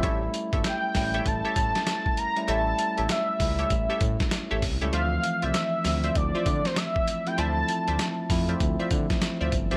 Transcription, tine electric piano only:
X:1
M:4/4
L:1/16
Q:"Swing 16ths" 1/4=98
K:Aphr
V:1 name="Tine electric piano"
[G,A,^CE]4- [G,A,CE] z [G,A,CE]6- [G,A,CE] z2 [G,A,CE] | [G,A,^CE]4- [G,A,CE] z [G,A,CE]6- [G,A,CE] z2 [G,A,CE] | [E,F,A,C_E]4- [=E,F,A,C_E] z [F,A,C=E]6- [F,A,CE] z2 [F,A,CE] | [F,A,CE]4- [F,A,CE] z [F,A,CE]6- [F,A,CE] z2 [F,A,CG] |]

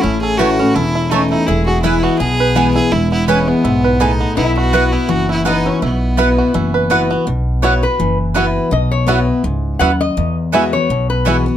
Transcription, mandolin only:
X:1
M:4/4
L:1/16
Q:"Swing" 1/4=166
K:Bmix
V:1 name="Mandolin"
z4 [A,Eca] z6 z [A,Eca] z3 | z4 [B,EBg] z6 z [B,EBg] z3 | z4 [B,EBg] z6 z [B,EBg] z3 | z4 [B,EBf] z6 z [B,EBf] z3 |
z4 [B,EBf] z6 z [B,EBf] z3 | z4 [B,EBf] z6 z [B,EBf] z3 | z4 [B,EBf] z6 z [B,EBf] z3 | z4 [B,Feg] z6 z [B,Feg] z3 |]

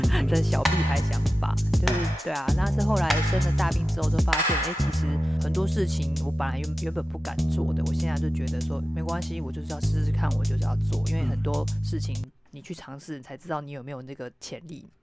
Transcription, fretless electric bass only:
X:1
M:4/4
L:1/16
Q:"Swing 16ths" 1/4=98
K:Db
V:1 name="Fretless electric bass" clef=bass
A,,,4 E,,2 A,,,8 z2 | D,,4 A,,,2 D,,2 A,,, z A,,, z4 D,, | E,,16 | E,,16 |
A,,,16 |]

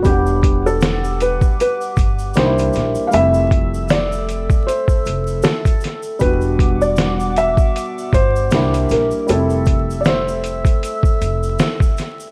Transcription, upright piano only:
X:1
M:4/4
L:1/8
Q:"Swing 16ths" 1/4=78
K:Em
V:1 name="Upright piano"
[G,B,Df]6 [G,_B,D^DE]2 | [G,A,CE]8 | [B,,G,DF]6 [G,_B,DE]2 | [G,A,CE]8 |]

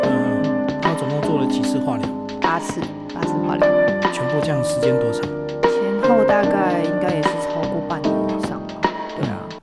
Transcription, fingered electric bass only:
X:1
M:4/4
L:1/16
Q:"Swing 16ths" 1/4=75
K:Eblyd
V:1 name="Fingered electric bass" clef=bass
B,,,3 D,, z2 B,,,2 z2 _A,,,2 z2 A,,, z | E,,3 G,, z2 E,,2 z2 D,,2 z2 D,, z | C,,3 E,, z2 C,,2 F,,,2 F,,,2 z2 G,,, z |]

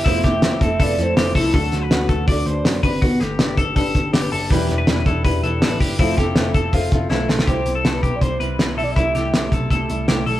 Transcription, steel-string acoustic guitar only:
X:1
M:4/4
L:1/8
Q:1/4=162
K:Ador
V:1 name="Steel-string acoustic guitar"
[=F,A,CE] [A,CE] [F,A,CE] [A,CE]2 [A,CE] [F,A,CE]2 | z8 | z8 | [E,G,DEB] [DEB] [G,DEB] [DEB]2 [DEB] [G,DEB]2 |
[=F,A,CEA] [CEA] [A,CEA] [CEA]2 [CEA] [A,CEA]2 | [C,G,CE] [G,CE] [C,G,CE]2 [C,G,CE] [G,CE] [C,G,CE] [G,CE] | [C,G,A,E] [G,A,E] [C,G,A,E]2 [C,G,A,E] [G,A,E] [C,G,A,E] [G,A,E] |]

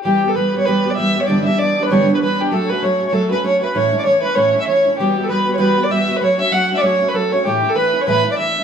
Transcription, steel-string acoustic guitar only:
X:1
M:4/4
L:1/8
Q:"Swing" 1/4=195
K:Edor
V:1 name="Steel-string acoustic guitar"
[E,G,B,G] [G,B,G] [E,G,B,G] [G,B,G] [E,G,B,G] [G,B,G] [E,G,B,G] [G,B,G] | [G,,D,E,G,B,D] [E,G,B,D] [E,G,B,D] [E,G,B,D] [G,,D,E,G,B,D] [E,G,B,D] [E,G,B,D] [E,G,B,D] | [F,A,CF] [A,CF] [F,A,CF] [A,CF] [F,A,CF] [A,CF] [F,A,CF] [A,CF] | [A,,E,A,CE] [A,CE] [E,A,CE] [A,CE] [A,,E,A,CE] [A,CE] [E,A,CE] [A,CE] |
[E,G,B,F] [G,B,F] [E,G,B,F] [G,B,F] [E,G,B,F] [G,B,F] [E,G,B,F] [G,B,F] | [F,A,CF] [A,CF] [F,A,CF] [A,CF] [F,A,CF] [A,CF] [F,A,CF] [A,CF] | [A,,E,A,CE] [A,CE] [E,A,CE] [A,CE] [A,,E,A,CE] [A,CE] [E,A,CE] [A,CE] |]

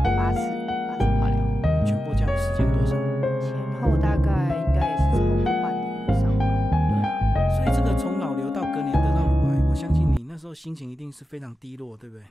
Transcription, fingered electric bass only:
X:1
M:4/4
L:1/16
Q:"Swing 16ths" 1/4=94
K:Ab
V:1 name="Fingered electric bass" clef=bass
_G,,,2 z4 A,,,4 E,, A,, z A,,, F,,,2 | B,,,2 z6 D,,2 D,, D, z D,, z D,, | _G,,,2 z4 A,,,4 E,, A,, z A,,, F,,,2 | B,,,2 z6 D,,2 D,, D, D,, z E,, D,, |]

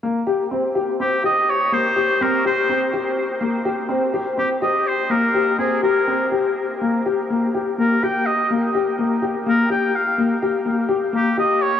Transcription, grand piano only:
X:1
M:7/8
L:1/8
Q:1/4=124
K:Cphr
V:1 name="Grand piano"
B, G C G C G2 | B, G C G C G2 | B, G C G C G2 | B, G C G C G2 |
B, G B, G B, G2 | B, G B, G B, G2 | B, G B, G B, G2 |]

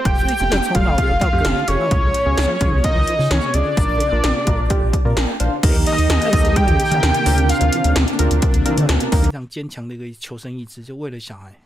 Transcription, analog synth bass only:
X:1
M:4/4
L:1/16
Q:1/4=129
K:Bb
V:1 name="Analog synth bass" clef=bass
F,,, F,,, z F,,, F,,, z F,,, F,,, z F,,, z F,, F,,, z F,,, z | _D,, D,, z D,, D,, z D,, D,, z D,, z _D, D,, z D,, z | B,,, B,,, z B,,, B,,, z B,,, B,,, z B,,, z B,, B,,, z B,,, z | E,, E,, z E,, E,, z E,, E,, z E,, z E, E,, z D,,2- |
D,, D,, z D,, D,, z D,, D,, z D,, z D, D,, z E,,2 |]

